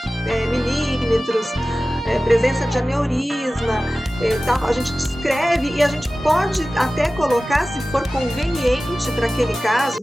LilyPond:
<<
  \new Staff \with { instrumentName = "Lead electric guitar" } { \time 4/4 \key bes \mixolydian \tempo 4 = 120 g''8 f''4 d''4~ d''16 d''16 bes'4 | bes'4. r4. g''8. f''16~ | f''8 g''8 f''4 f''8 d''8 f''4 | ees''2. g''8. g''16 |
f''4 d''4 d''8. ees''16 d''8. c''16 | }
  \new Staff \with { instrumentName = "Clean electric guitar" } { \time 4/4 \key bes \mixolydian r8 <f bes d' f'>8 <f bes d' f'>8 r4 <f bes d' f'>8 <f bes d' f'>8 r8 | r8 <ees g bes ees'>8 <ees g bes ees'>8 r4 <ees g bes ees'>8 <ees g bes ees'>8 r8 | r8 <f bes d' f'>8 <f bes d' f'>8 r4 <f bes d' f'>8 <f bes d' f'>8 r8 | r8 <ees g bes ees'>8 <ees g bes ees'>8 r4 <ees g bes ees'>8 <ees g bes ees'>8 r8 |
<bes, f bes d' f'>8 <bes d' f'>8 <f bes d' f'>8 <bes d' f'>4. <bes, f bes d' f'>8 <bes d' f'>8 | }
  \new Staff \with { instrumentName = "Fingered electric bass" } { \clef bass \time 4/4 \key bes \mixolydian bes,,8 f,,2 r8 fes,,4 | ees,,8 bes,,2 r8 ees,,4 | bes,,8 f,,2 r8 bes,,4 | ees,,8 bes,,2 r8 aes,,4 |
bes,,8. bes,,8 bes,,2 r8. | }
  \new DrumStaff \with { instrumentName = "Drums" } \drummode { \time 4/4 r4 r4 r4 r4 | r4 r4 r4 r4 | <hh bd>8 hh16 hh16 <hh bd>8 hh8 <hh bd>8 hh8 <hh bd>8 hh8 | <hh bd>8 hh8 <hh bd>8 hh8 <hh bd>8 hh8 <hh bd>8 hh8 |
<cymc bd>8 hh16 bd16 hh16 bd16 hh8 hh8 hh8 hh8 hh8 | }
>>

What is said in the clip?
é, milímetros, é, presença de aneurisma, é, tal, a gente descreve e a gente pode até colocar, se for conveniente para aquele caso